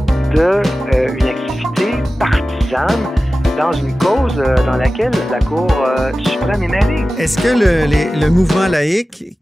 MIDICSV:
0, 0, Header, 1, 7, 480
1, 0, Start_track
1, 0, Tempo, 560748
1, 73, Time_signature, 4, 2, 24, 8
1, 7481, End_track
2, 0, Start_track
2, 0, Title_t, "Grand piano"
2, 0, Program_c, 0, 0
2, 69, Note_on_c, 0, 60, 85
2, 71, Note_on_c, 0, 63, 76
2, 72, Note_on_c, 0, 67, 83
2, 75, Note_on_c, 0, 70, 81
2, 76, Note_on_c, 0, 74, 93
2, 284, Note_off_c, 0, 60, 0
2, 285, Note_off_c, 0, 63, 0
2, 285, Note_off_c, 0, 67, 0
2, 287, Note_off_c, 0, 70, 0
2, 287, Note_off_c, 0, 74, 0
2, 549, Note_on_c, 0, 60, 78
2, 552, Note_on_c, 0, 63, 72
2, 554, Note_on_c, 0, 67, 69
2, 555, Note_on_c, 0, 70, 75
2, 557, Note_on_c, 0, 74, 85
2, 764, Note_off_c, 0, 60, 0
2, 765, Note_off_c, 0, 63, 0
2, 766, Note_off_c, 0, 67, 0
2, 767, Note_off_c, 0, 70, 0
2, 768, Note_off_c, 0, 74, 0
2, 1031, Note_on_c, 0, 60, 104
2, 1032, Note_on_c, 0, 63, 93
2, 1033, Note_on_c, 0, 67, 91
2, 1035, Note_on_c, 0, 70, 85
2, 1036, Note_on_c, 0, 74, 115
2, 1245, Note_off_c, 0, 60, 0
2, 1245, Note_off_c, 0, 63, 0
2, 1246, Note_off_c, 0, 67, 0
2, 1247, Note_off_c, 0, 70, 0
2, 1247, Note_off_c, 0, 74, 0
2, 1511, Note_on_c, 0, 60, 92
2, 1513, Note_on_c, 0, 63, 78
2, 1514, Note_on_c, 0, 67, 77
2, 1516, Note_on_c, 0, 70, 80
2, 1517, Note_on_c, 0, 74, 93
2, 1725, Note_off_c, 0, 60, 0
2, 1726, Note_off_c, 0, 63, 0
2, 1726, Note_off_c, 0, 67, 0
2, 1727, Note_off_c, 0, 70, 0
2, 1728, Note_off_c, 0, 74, 0
2, 1990, Note_on_c, 0, 60, 82
2, 1991, Note_on_c, 0, 64, 81
2, 1994, Note_on_c, 0, 65, 76
2, 1995, Note_on_c, 0, 69, 80
2, 1997, Note_on_c, 0, 74, 97
2, 2204, Note_off_c, 0, 60, 0
2, 2205, Note_off_c, 0, 64, 0
2, 2206, Note_off_c, 0, 65, 0
2, 2207, Note_off_c, 0, 69, 0
2, 2208, Note_off_c, 0, 74, 0
2, 2469, Note_on_c, 0, 60, 76
2, 2471, Note_on_c, 0, 64, 76
2, 2472, Note_on_c, 0, 65, 72
2, 2473, Note_on_c, 0, 69, 69
2, 2475, Note_on_c, 0, 74, 83
2, 2684, Note_off_c, 0, 60, 0
2, 2685, Note_off_c, 0, 64, 0
2, 2685, Note_off_c, 0, 65, 0
2, 2686, Note_off_c, 0, 69, 0
2, 2687, Note_off_c, 0, 74, 0
2, 2949, Note_on_c, 0, 60, 101
2, 2951, Note_on_c, 0, 64, 84
2, 2952, Note_on_c, 0, 65, 99
2, 2954, Note_on_c, 0, 69, 92
2, 2956, Note_on_c, 0, 74, 108
2, 3164, Note_off_c, 0, 60, 0
2, 3165, Note_off_c, 0, 64, 0
2, 3165, Note_off_c, 0, 65, 0
2, 3166, Note_off_c, 0, 69, 0
2, 3167, Note_off_c, 0, 74, 0
2, 3431, Note_on_c, 0, 60, 85
2, 3432, Note_on_c, 0, 64, 83
2, 3435, Note_on_c, 0, 65, 83
2, 3436, Note_on_c, 0, 69, 79
2, 3437, Note_on_c, 0, 71, 94
2, 3645, Note_off_c, 0, 60, 0
2, 3645, Note_off_c, 0, 64, 0
2, 3647, Note_off_c, 0, 65, 0
2, 3647, Note_off_c, 0, 69, 0
2, 3648, Note_off_c, 0, 71, 0
2, 3909, Note_on_c, 0, 59, 85
2, 3912, Note_on_c, 0, 62, 77
2, 3913, Note_on_c, 0, 66, 81
2, 3915, Note_on_c, 0, 69, 78
2, 3917, Note_on_c, 0, 73, 99
2, 4124, Note_off_c, 0, 59, 0
2, 4125, Note_off_c, 0, 62, 0
2, 4126, Note_off_c, 0, 66, 0
2, 4127, Note_off_c, 0, 69, 0
2, 4128, Note_off_c, 0, 73, 0
2, 4392, Note_on_c, 0, 59, 79
2, 4394, Note_on_c, 0, 62, 76
2, 4396, Note_on_c, 0, 66, 67
2, 4397, Note_on_c, 0, 69, 75
2, 4399, Note_on_c, 0, 73, 85
2, 4605, Note_off_c, 0, 59, 0
2, 4606, Note_off_c, 0, 62, 0
2, 4607, Note_off_c, 0, 66, 0
2, 4608, Note_off_c, 0, 69, 0
2, 4609, Note_off_c, 0, 73, 0
2, 4871, Note_on_c, 0, 59, 99
2, 4872, Note_on_c, 0, 62, 91
2, 4874, Note_on_c, 0, 66, 88
2, 4877, Note_on_c, 0, 69, 92
2, 4878, Note_on_c, 0, 73, 112
2, 5085, Note_off_c, 0, 59, 0
2, 5085, Note_off_c, 0, 62, 0
2, 5086, Note_off_c, 0, 66, 0
2, 5088, Note_off_c, 0, 69, 0
2, 5088, Note_off_c, 0, 73, 0
2, 5351, Note_on_c, 0, 59, 87
2, 5352, Note_on_c, 0, 62, 78
2, 5353, Note_on_c, 0, 66, 87
2, 5355, Note_on_c, 0, 69, 78
2, 5357, Note_on_c, 0, 74, 97
2, 5565, Note_off_c, 0, 59, 0
2, 5565, Note_off_c, 0, 62, 0
2, 5566, Note_off_c, 0, 66, 0
2, 5567, Note_off_c, 0, 69, 0
2, 5568, Note_off_c, 0, 74, 0
2, 5828, Note_on_c, 0, 59, 88
2, 5830, Note_on_c, 0, 66, 83
2, 5832, Note_on_c, 0, 68, 78
2, 5833, Note_on_c, 0, 70, 81
2, 5834, Note_on_c, 0, 75, 93
2, 6044, Note_off_c, 0, 59, 0
2, 6044, Note_off_c, 0, 66, 0
2, 6045, Note_off_c, 0, 68, 0
2, 6046, Note_off_c, 0, 70, 0
2, 6046, Note_off_c, 0, 75, 0
2, 6310, Note_on_c, 0, 59, 74
2, 6312, Note_on_c, 0, 66, 73
2, 6314, Note_on_c, 0, 68, 68
2, 6316, Note_on_c, 0, 70, 66
2, 6317, Note_on_c, 0, 75, 85
2, 6524, Note_off_c, 0, 59, 0
2, 6525, Note_off_c, 0, 66, 0
2, 6526, Note_off_c, 0, 68, 0
2, 6527, Note_off_c, 0, 70, 0
2, 6528, Note_off_c, 0, 75, 0
2, 6788, Note_on_c, 0, 59, 94
2, 6789, Note_on_c, 0, 66, 97
2, 6792, Note_on_c, 0, 68, 88
2, 6793, Note_on_c, 0, 70, 89
2, 6795, Note_on_c, 0, 77, 109
2, 7003, Note_off_c, 0, 59, 0
2, 7004, Note_off_c, 0, 66, 0
2, 7005, Note_off_c, 0, 68, 0
2, 7006, Note_off_c, 0, 70, 0
2, 7007, Note_off_c, 0, 77, 0
2, 7270, Note_on_c, 0, 59, 85
2, 7271, Note_on_c, 0, 66, 82
2, 7274, Note_on_c, 0, 68, 80
2, 7275, Note_on_c, 0, 70, 81
2, 7277, Note_on_c, 0, 75, 95
2, 7481, Note_off_c, 0, 59, 0
2, 7481, Note_off_c, 0, 66, 0
2, 7481, Note_off_c, 0, 68, 0
2, 7481, Note_off_c, 0, 70, 0
2, 7481, Note_off_c, 0, 75, 0
2, 7481, End_track
3, 0, Start_track
3, 0, Title_t, "Analog synth pad"
3, 0, Program_c, 1, 89
3, 73, Note_on_c, 1, 58, 62
3, 73, Note_on_c, 1, 62, 70
3, 75, Note_on_c, 1, 48, 74
3, 75, Note_on_c, 1, 63, 75
3, 1974, Note_off_c, 1, 48, 0
3, 1974, Note_off_c, 1, 58, 0
3, 1974, Note_off_c, 1, 62, 0
3, 1974, Note_off_c, 1, 63, 0
3, 1996, Note_on_c, 1, 50, 76
3, 1996, Note_on_c, 1, 65, 79
3, 1997, Note_on_c, 1, 64, 64
3, 1998, Note_on_c, 1, 60, 67
3, 3895, Note_off_c, 1, 50, 0
3, 3895, Note_off_c, 1, 64, 0
3, 3895, Note_off_c, 1, 65, 0
3, 3896, Note_off_c, 1, 60, 0
3, 3918, Note_on_c, 1, 62, 84
3, 3919, Note_on_c, 1, 57, 80
3, 3919, Note_on_c, 1, 59, 67
3, 5816, Note_off_c, 1, 62, 0
3, 5817, Note_off_c, 1, 57, 0
3, 5817, Note_off_c, 1, 59, 0
3, 5830, Note_on_c, 1, 56, 68
3, 5831, Note_on_c, 1, 66, 64
3, 5831, Note_on_c, 1, 71, 78
3, 5832, Note_on_c, 1, 70, 65
3, 7481, Note_off_c, 1, 56, 0
3, 7481, Note_off_c, 1, 66, 0
3, 7481, Note_off_c, 1, 70, 0
3, 7481, Note_off_c, 1, 71, 0
3, 7481, End_track
4, 0, Start_track
4, 0, Title_t, "Clean electric guitar"
4, 0, Program_c, 2, 27
4, 72, Note_on_c, 2, 60, 89
4, 171, Note_off_c, 2, 60, 0
4, 311, Note_on_c, 2, 58, 79
4, 410, Note_off_c, 2, 58, 0
4, 686, Note_on_c, 2, 60, 72
4, 764, Note_off_c, 2, 60, 0
4, 926, Note_on_c, 2, 60, 85
4, 1004, Note_off_c, 2, 60, 0
4, 1272, Note_on_c, 2, 63, 84
4, 1371, Note_off_c, 2, 63, 0
4, 1406, Note_on_c, 2, 65, 69
4, 1484, Note_off_c, 2, 65, 0
4, 1646, Note_on_c, 2, 63, 89
4, 1724, Note_off_c, 2, 63, 0
4, 1886, Note_on_c, 2, 60, 81
4, 1963, Note_off_c, 2, 60, 0
4, 1994, Note_on_c, 2, 62, 93
4, 2092, Note_off_c, 2, 62, 0
4, 2232, Note_on_c, 2, 58, 83
4, 2331, Note_off_c, 2, 58, 0
4, 2608, Note_on_c, 2, 60, 78
4, 2685, Note_off_c, 2, 60, 0
4, 2848, Note_on_c, 2, 60, 83
4, 2925, Note_off_c, 2, 60, 0
4, 3192, Note_on_c, 2, 62, 95
4, 3291, Note_off_c, 2, 62, 0
4, 3675, Note_on_c, 2, 58, 78
4, 3773, Note_off_c, 2, 58, 0
4, 3809, Note_on_c, 2, 60, 78
4, 3886, Note_off_c, 2, 60, 0
4, 3915, Note_on_c, 2, 59, 84
4, 4012, Note_off_c, 2, 59, 0
4, 4156, Note_on_c, 2, 58, 81
4, 4253, Note_off_c, 2, 58, 0
4, 4529, Note_on_c, 2, 59, 75
4, 4606, Note_off_c, 2, 59, 0
4, 4770, Note_on_c, 2, 59, 84
4, 4846, Note_off_c, 2, 59, 0
4, 5114, Note_on_c, 2, 60, 79
4, 5212, Note_off_c, 2, 60, 0
4, 5250, Note_on_c, 2, 62, 75
4, 5326, Note_off_c, 2, 62, 0
4, 5490, Note_on_c, 2, 60, 84
4, 5566, Note_off_c, 2, 60, 0
4, 5730, Note_on_c, 2, 59, 83
4, 5806, Note_off_c, 2, 59, 0
4, 5834, Note_on_c, 2, 60, 93
4, 5932, Note_off_c, 2, 60, 0
4, 6074, Note_on_c, 2, 58, 76
4, 6172, Note_off_c, 2, 58, 0
4, 6449, Note_on_c, 2, 59, 72
4, 6526, Note_off_c, 2, 59, 0
4, 6688, Note_on_c, 2, 59, 88
4, 6765, Note_off_c, 2, 59, 0
4, 7034, Note_on_c, 2, 60, 86
4, 7132, Note_off_c, 2, 60, 0
4, 7481, End_track
5, 0, Start_track
5, 0, Title_t, "Upright bass"
5, 0, Program_c, 3, 32
5, 72, Note_on_c, 3, 36, 127
5, 260, Note_off_c, 3, 36, 0
5, 448, Note_on_c, 3, 36, 91
5, 635, Note_off_c, 3, 36, 0
5, 790, Note_on_c, 3, 34, 100
5, 979, Note_off_c, 3, 34, 0
5, 1274, Note_on_c, 3, 34, 97
5, 1461, Note_off_c, 3, 34, 0
5, 1648, Note_on_c, 3, 36, 99
5, 1730, Note_off_c, 3, 36, 0
5, 1753, Note_on_c, 3, 31, 103
5, 1858, Note_off_c, 3, 31, 0
5, 1889, Note_on_c, 3, 33, 103
5, 1971, Note_off_c, 3, 33, 0
5, 1992, Note_on_c, 3, 38, 123
5, 2180, Note_off_c, 3, 38, 0
5, 2369, Note_on_c, 3, 38, 98
5, 2556, Note_off_c, 3, 38, 0
5, 2712, Note_on_c, 3, 36, 98
5, 2900, Note_off_c, 3, 36, 0
5, 3194, Note_on_c, 3, 36, 98
5, 3381, Note_off_c, 3, 36, 0
5, 3568, Note_on_c, 3, 38, 95
5, 3650, Note_off_c, 3, 38, 0
5, 3675, Note_on_c, 3, 35, 100
5, 3779, Note_off_c, 3, 35, 0
5, 3809, Note_on_c, 3, 36, 94
5, 3890, Note_off_c, 3, 36, 0
5, 3914, Note_on_c, 3, 35, 106
5, 4101, Note_off_c, 3, 35, 0
5, 4288, Note_on_c, 3, 35, 98
5, 4475, Note_off_c, 3, 35, 0
5, 4632, Note_on_c, 3, 33, 99
5, 4819, Note_off_c, 3, 33, 0
5, 5113, Note_on_c, 3, 33, 98
5, 5300, Note_off_c, 3, 33, 0
5, 5487, Note_on_c, 3, 35, 99
5, 5569, Note_off_c, 3, 35, 0
5, 5594, Note_on_c, 3, 32, 105
5, 5698, Note_off_c, 3, 32, 0
5, 5728, Note_on_c, 3, 33, 96
5, 5810, Note_off_c, 3, 33, 0
5, 5832, Note_on_c, 3, 32, 118
5, 6020, Note_off_c, 3, 32, 0
5, 6207, Note_on_c, 3, 32, 100
5, 6394, Note_off_c, 3, 32, 0
5, 6551, Note_on_c, 3, 30, 93
5, 6739, Note_off_c, 3, 30, 0
5, 7032, Note_on_c, 3, 30, 96
5, 7220, Note_off_c, 3, 30, 0
5, 7406, Note_on_c, 3, 32, 89
5, 7481, Note_off_c, 3, 32, 0
5, 7481, End_track
6, 0, Start_track
6, 0, Title_t, "Muted clean electric guitar strokes"
6, 205, Note_on_c, 9, 29, 48
6, 291, Note_off_c, 9, 29, 0
6, 793, Note_on_c, 9, 29, 45
6, 879, Note_off_c, 9, 29, 0
6, 1032, Note_on_c, 9, 29, 47
6, 1118, Note_off_c, 9, 29, 0
6, 1753, Note_on_c, 9, 29, 41
6, 1838, Note_off_c, 9, 29, 0
6, 2128, Note_on_c, 9, 29, 49
6, 2214, Note_off_c, 9, 29, 0
6, 2713, Note_on_c, 9, 29, 47
6, 2798, Note_off_c, 9, 29, 0
6, 3434, Note_on_c, 9, 29, 46
6, 3520, Note_off_c, 9, 29, 0
6, 4049, Note_on_c, 9, 29, 49
6, 4134, Note_off_c, 9, 29, 0
6, 4635, Note_on_c, 9, 29, 45
6, 4721, Note_off_c, 9, 29, 0
6, 4875, Note_on_c, 9, 29, 49
6, 4961, Note_off_c, 9, 29, 0
6, 5596, Note_on_c, 9, 29, 46
6, 5681, Note_off_c, 9, 29, 0
6, 5970, Note_on_c, 9, 29, 48
6, 6055, Note_off_c, 9, 29, 0
6, 6554, Note_on_c, 9, 29, 45
6, 6639, Note_off_c, 9, 29, 0
6, 7275, Note_on_c, 9, 29, 49
6, 7360, Note_off_c, 9, 29, 0
6, 7481, End_track
7, 0, Start_track
7, 0, Title_t, "Drums"
7, 69, Note_on_c, 9, 54, 37
7, 70, Note_on_c, 9, 42, 100
7, 72, Note_on_c, 9, 36, 118
7, 155, Note_off_c, 9, 42, 0
7, 155, Note_off_c, 9, 54, 0
7, 157, Note_off_c, 9, 36, 0
7, 206, Note_on_c, 9, 42, 55
7, 292, Note_off_c, 9, 42, 0
7, 309, Note_on_c, 9, 42, 76
7, 311, Note_on_c, 9, 36, 95
7, 315, Note_on_c, 9, 54, 55
7, 394, Note_off_c, 9, 42, 0
7, 397, Note_off_c, 9, 36, 0
7, 401, Note_off_c, 9, 54, 0
7, 447, Note_on_c, 9, 42, 52
7, 532, Note_off_c, 9, 42, 0
7, 549, Note_on_c, 9, 54, 86
7, 555, Note_on_c, 9, 39, 81
7, 557, Note_on_c, 9, 38, 110
7, 634, Note_off_c, 9, 54, 0
7, 641, Note_off_c, 9, 39, 0
7, 642, Note_off_c, 9, 38, 0
7, 684, Note_on_c, 9, 42, 55
7, 770, Note_off_c, 9, 42, 0
7, 790, Note_on_c, 9, 42, 69
7, 791, Note_on_c, 9, 36, 100
7, 801, Note_on_c, 9, 54, 31
7, 876, Note_off_c, 9, 42, 0
7, 877, Note_off_c, 9, 36, 0
7, 887, Note_off_c, 9, 54, 0
7, 927, Note_on_c, 9, 42, 63
7, 1013, Note_off_c, 9, 42, 0
7, 1027, Note_on_c, 9, 54, 53
7, 1031, Note_on_c, 9, 42, 94
7, 1032, Note_on_c, 9, 36, 121
7, 1113, Note_off_c, 9, 54, 0
7, 1116, Note_off_c, 9, 42, 0
7, 1117, Note_off_c, 9, 36, 0
7, 1169, Note_on_c, 9, 42, 53
7, 1255, Note_off_c, 9, 42, 0
7, 1267, Note_on_c, 9, 54, 60
7, 1273, Note_on_c, 9, 42, 90
7, 1353, Note_off_c, 9, 54, 0
7, 1359, Note_off_c, 9, 42, 0
7, 1410, Note_on_c, 9, 42, 54
7, 1496, Note_off_c, 9, 42, 0
7, 1505, Note_on_c, 9, 54, 99
7, 1518, Note_on_c, 9, 39, 105
7, 1519, Note_on_c, 9, 38, 122
7, 1591, Note_off_c, 9, 54, 0
7, 1603, Note_off_c, 9, 39, 0
7, 1605, Note_off_c, 9, 38, 0
7, 1645, Note_on_c, 9, 42, 56
7, 1731, Note_off_c, 9, 42, 0
7, 1754, Note_on_c, 9, 54, 54
7, 1757, Note_on_c, 9, 42, 67
7, 1840, Note_off_c, 9, 54, 0
7, 1843, Note_off_c, 9, 42, 0
7, 1887, Note_on_c, 9, 42, 60
7, 1973, Note_off_c, 9, 42, 0
7, 1992, Note_on_c, 9, 42, 104
7, 1993, Note_on_c, 9, 36, 116
7, 2077, Note_off_c, 9, 42, 0
7, 2078, Note_off_c, 9, 36, 0
7, 2128, Note_on_c, 9, 42, 59
7, 2214, Note_off_c, 9, 42, 0
7, 2231, Note_on_c, 9, 42, 70
7, 2232, Note_on_c, 9, 36, 100
7, 2236, Note_on_c, 9, 54, 54
7, 2317, Note_off_c, 9, 42, 0
7, 2318, Note_off_c, 9, 36, 0
7, 2321, Note_off_c, 9, 54, 0
7, 2370, Note_on_c, 9, 42, 52
7, 2456, Note_off_c, 9, 42, 0
7, 2469, Note_on_c, 9, 54, 94
7, 2477, Note_on_c, 9, 39, 82
7, 2478, Note_on_c, 9, 38, 103
7, 2555, Note_off_c, 9, 54, 0
7, 2562, Note_off_c, 9, 39, 0
7, 2564, Note_off_c, 9, 38, 0
7, 2604, Note_on_c, 9, 42, 53
7, 2690, Note_off_c, 9, 42, 0
7, 2712, Note_on_c, 9, 36, 98
7, 2712, Note_on_c, 9, 42, 74
7, 2720, Note_on_c, 9, 54, 35
7, 2797, Note_off_c, 9, 36, 0
7, 2798, Note_off_c, 9, 42, 0
7, 2806, Note_off_c, 9, 54, 0
7, 2848, Note_on_c, 9, 42, 66
7, 2934, Note_off_c, 9, 42, 0
7, 2945, Note_on_c, 9, 54, 53
7, 2951, Note_on_c, 9, 42, 105
7, 2952, Note_on_c, 9, 36, 109
7, 3031, Note_off_c, 9, 54, 0
7, 3037, Note_off_c, 9, 42, 0
7, 3038, Note_off_c, 9, 36, 0
7, 3090, Note_on_c, 9, 42, 48
7, 3175, Note_off_c, 9, 42, 0
7, 3187, Note_on_c, 9, 54, 55
7, 3193, Note_on_c, 9, 42, 104
7, 3273, Note_off_c, 9, 54, 0
7, 3278, Note_off_c, 9, 42, 0
7, 3330, Note_on_c, 9, 42, 53
7, 3416, Note_off_c, 9, 42, 0
7, 3424, Note_on_c, 9, 54, 105
7, 3438, Note_on_c, 9, 39, 103
7, 3440, Note_on_c, 9, 38, 127
7, 3510, Note_off_c, 9, 54, 0
7, 3524, Note_off_c, 9, 39, 0
7, 3526, Note_off_c, 9, 38, 0
7, 3565, Note_on_c, 9, 42, 53
7, 3651, Note_off_c, 9, 42, 0
7, 3674, Note_on_c, 9, 54, 54
7, 3678, Note_on_c, 9, 42, 64
7, 3760, Note_off_c, 9, 54, 0
7, 3763, Note_off_c, 9, 42, 0
7, 3809, Note_on_c, 9, 42, 63
7, 3894, Note_off_c, 9, 42, 0
7, 3912, Note_on_c, 9, 42, 109
7, 3914, Note_on_c, 9, 36, 124
7, 3998, Note_off_c, 9, 42, 0
7, 3999, Note_off_c, 9, 36, 0
7, 4048, Note_on_c, 9, 42, 60
7, 4133, Note_off_c, 9, 42, 0
7, 4151, Note_on_c, 9, 42, 70
7, 4152, Note_on_c, 9, 36, 105
7, 4158, Note_on_c, 9, 54, 57
7, 4237, Note_off_c, 9, 42, 0
7, 4238, Note_off_c, 9, 36, 0
7, 4244, Note_off_c, 9, 54, 0
7, 4291, Note_on_c, 9, 42, 53
7, 4376, Note_off_c, 9, 42, 0
7, 4390, Note_on_c, 9, 54, 90
7, 4396, Note_on_c, 9, 39, 86
7, 4398, Note_on_c, 9, 38, 105
7, 4476, Note_off_c, 9, 54, 0
7, 4482, Note_off_c, 9, 39, 0
7, 4484, Note_off_c, 9, 38, 0
7, 4524, Note_on_c, 9, 42, 54
7, 4610, Note_off_c, 9, 42, 0
7, 4632, Note_on_c, 9, 36, 91
7, 4632, Note_on_c, 9, 42, 71
7, 4640, Note_on_c, 9, 54, 31
7, 4717, Note_off_c, 9, 36, 0
7, 4717, Note_off_c, 9, 42, 0
7, 4726, Note_off_c, 9, 54, 0
7, 4767, Note_on_c, 9, 42, 67
7, 4852, Note_off_c, 9, 42, 0
7, 4867, Note_on_c, 9, 54, 54
7, 4871, Note_on_c, 9, 42, 95
7, 4872, Note_on_c, 9, 36, 122
7, 4953, Note_off_c, 9, 54, 0
7, 4957, Note_off_c, 9, 42, 0
7, 4958, Note_off_c, 9, 36, 0
7, 5010, Note_on_c, 9, 42, 52
7, 5095, Note_off_c, 9, 42, 0
7, 5106, Note_on_c, 9, 54, 55
7, 5113, Note_on_c, 9, 42, 98
7, 5191, Note_off_c, 9, 54, 0
7, 5198, Note_off_c, 9, 42, 0
7, 5251, Note_on_c, 9, 42, 56
7, 5337, Note_off_c, 9, 42, 0
7, 5344, Note_on_c, 9, 54, 96
7, 5359, Note_on_c, 9, 39, 103
7, 5360, Note_on_c, 9, 38, 127
7, 5430, Note_off_c, 9, 54, 0
7, 5444, Note_off_c, 9, 39, 0
7, 5446, Note_off_c, 9, 38, 0
7, 5486, Note_on_c, 9, 42, 59
7, 5572, Note_off_c, 9, 42, 0
7, 5595, Note_on_c, 9, 54, 49
7, 5597, Note_on_c, 9, 42, 65
7, 5681, Note_off_c, 9, 54, 0
7, 5683, Note_off_c, 9, 42, 0
7, 5727, Note_on_c, 9, 42, 61
7, 5813, Note_off_c, 9, 42, 0
7, 5832, Note_on_c, 9, 42, 96
7, 5833, Note_on_c, 9, 36, 125
7, 5917, Note_off_c, 9, 42, 0
7, 5918, Note_off_c, 9, 36, 0
7, 5967, Note_on_c, 9, 42, 62
7, 6053, Note_off_c, 9, 42, 0
7, 6072, Note_on_c, 9, 42, 72
7, 6078, Note_on_c, 9, 54, 56
7, 6157, Note_off_c, 9, 42, 0
7, 6164, Note_off_c, 9, 54, 0
7, 6210, Note_on_c, 9, 42, 52
7, 6296, Note_off_c, 9, 42, 0
7, 6311, Note_on_c, 9, 54, 95
7, 6317, Note_on_c, 9, 39, 88
7, 6318, Note_on_c, 9, 38, 102
7, 6396, Note_off_c, 9, 54, 0
7, 6402, Note_off_c, 9, 39, 0
7, 6404, Note_off_c, 9, 38, 0
7, 6445, Note_on_c, 9, 42, 57
7, 6530, Note_off_c, 9, 42, 0
7, 6552, Note_on_c, 9, 36, 96
7, 6553, Note_on_c, 9, 42, 68
7, 6560, Note_on_c, 9, 54, 34
7, 6637, Note_off_c, 9, 36, 0
7, 6639, Note_off_c, 9, 42, 0
7, 6646, Note_off_c, 9, 54, 0
7, 6688, Note_on_c, 9, 42, 60
7, 6774, Note_off_c, 9, 42, 0
7, 6787, Note_on_c, 9, 54, 55
7, 6790, Note_on_c, 9, 42, 100
7, 6791, Note_on_c, 9, 36, 122
7, 6873, Note_off_c, 9, 54, 0
7, 6876, Note_off_c, 9, 42, 0
7, 6877, Note_off_c, 9, 36, 0
7, 6930, Note_on_c, 9, 42, 55
7, 7015, Note_off_c, 9, 42, 0
7, 7028, Note_on_c, 9, 54, 60
7, 7032, Note_on_c, 9, 42, 104
7, 7114, Note_off_c, 9, 54, 0
7, 7117, Note_off_c, 9, 42, 0
7, 7169, Note_on_c, 9, 42, 53
7, 7255, Note_off_c, 9, 42, 0
7, 7268, Note_on_c, 9, 54, 102
7, 7278, Note_on_c, 9, 39, 102
7, 7279, Note_on_c, 9, 38, 127
7, 7353, Note_off_c, 9, 54, 0
7, 7363, Note_off_c, 9, 39, 0
7, 7365, Note_off_c, 9, 38, 0
7, 7404, Note_on_c, 9, 42, 58
7, 7481, Note_off_c, 9, 42, 0
7, 7481, End_track
0, 0, End_of_file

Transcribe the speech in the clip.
de euh, activité partisane dans une cause dans laquelle la Cour suprême est mêlée. Est-ce que le, les- le mouvement laïque